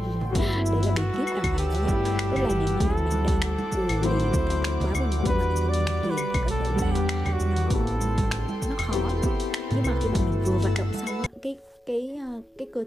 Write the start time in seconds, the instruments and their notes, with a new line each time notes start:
Already playing: fingered electric bass A1, grand piano G3 B3 C4 E4, analog synth pad A4 G5 C6
0.05 shaker
0.21 low conga, shaker
0.30 grand piano F#3, flugelhorn F#4
0.34 fingered electric bass G1, grand piano A3 B3, flugelhorn E4, analog synth pad B4 F#5 A5 E6, kick, open hi-hat, shaker
0.39 grand piano E4
0.52 shaker
0.66 shaker
0.83 open hi-hat, shaker
0.96 flugelhorn F#4, finger snap, open hi-hat, shaker
1.14 high conga, shaker
1.27 claves, shaker
1.44 fingered electric bass D2, kick, open hi-hat, claves, shaker
1.58 flugelhorn G4, open hi-hat, shaker
1.75 open hi-hat, shaker
1.85 fingered electric bass G1, grand piano G3 A3, kick, shaker
1.90 grand piano B3 E4
2.05 open hi-hat, high bongo, shaker
2.19 finger snap, open hi-hat, shaker
2.35 fingered electric bass G1, open hi-hat, low conga, claves, shaker
2.49 fingered electric bass G1, high conga, shaker
2.67 open hi-hat, shaker
2.77 fingered electric bass D2, grand piano F#3 A3, analog synth pad C5 D6, kick, open hi-hat, shaker
2.81 grand piano C4 E4, flugelhorn A4
2.97 shaker
3.11 high conga, shaker
3.28 kick, open hi-hat, high conga, shaker
3.42 flugelhorn A4, finger snap, open hi-hat, shaker
3.58 high conga, shaker
3.72 kick, shaker
3.89 fingered electric bass A1, open hi-hat, claves, shaker
4.02 grand piano F#3 A3 C4 E4, flugelhorn C5, open hi-hat, shaker
4.20 open hi-hat, shaker
4.30 fingered electric bass D2, grand piano F#3 A3, kick, shaker
4.35 grand piano C4 E4
4.50 open hi-hat, shaker
4.64 finger snap, open hi-hat, shaker
4.80 fingered electric bass D2, open hi-hat, high bongo, low conga, shaker
4.95 fingered electric bass D2, claves, shaker
5.12 open hi-hat, shaker
5.23 fingered electric bass E2, grand piano G3 B3, analog synth pad G3, kick, open hi-hat, shaker
5.27 grand piano D4 F#4, flugelhorn B4
5.42 shaker
5.56 shaker
5.69 flugelhorn D5
5.74 open hi-hat, shaker
5.87 finger snap, open hi-hat, shaker
6.03 high conga, shaker
6.10 flugelhorn B4
6.18 claves, shaker
6.34 fingered electric bass B1, kick, open hi-hat, claves, shaker
6.48 flugelhorn A4, open hi-hat, shaker
6.65 open hi-hat, shaker
6.75 fingered electric bass E2, grand piano G3 B3, kick, shaker
6.80 grand piano D4 F#5
6.92 flugelhorn G4, open hi-hat, high bongo, shaker
7.09 finger snap, open hi-hat, shaker
7.25 fingered electric bass E2, open hi-hat, low conga, claves, shaker
7.33 flugelhorn F#4
7.40 fingered electric bass E2, high conga, shaker
7.56 open hi-hat, shaker
7.68 fingered electric bass A1, grand piano B3 C4, analog synth pad A4 G5 C6, kick, open hi-hat, shaker
7.72 grand piano E4 G4, flugelhorn A4
7.87 open hi-hat, shaker
8.01 high conga, shaker
8.18 kick, open hi-hat, high conga, shaker
8.31 finger snap, open hi-hat, shaker
8.48 high conga, shaker
8.62 kick, shaker
8.79 fingered electric bass E1, open hi-hat, claves, shaker
8.91 grand piano B3 C4 E4 G4, open hi-hat, shaker
9.09 open hi-hat, shaker
9.22 grand piano B3 C4 E4 G4, kick, shaker
9.40 open hi-hat, shaker
9.54 finger snap, open hi-hat, shaker
9.71 fingered electric bass A2, open hi-hat, high bongo, low conga, shaker
9.84 fingered electric bass C2, grand piano B3 C4 E4 B4, claves, shaker
10.01 fingered electric bass G1, open hi-hat, shaker
10.12 fingered electric bass G1, grand piano F#3 A3, analog synth pad F#5 A5 E6, kick, open hi-hat, shaker
10.17 grand piano B3 E4
10.32 shaker
10.46 shaker
10.62 open hi-hat, shaker
10.76 finger snap, open hi-hat, shaker
10.93 high conga, shaker
11.07 flugelhorn B4, claves, shaker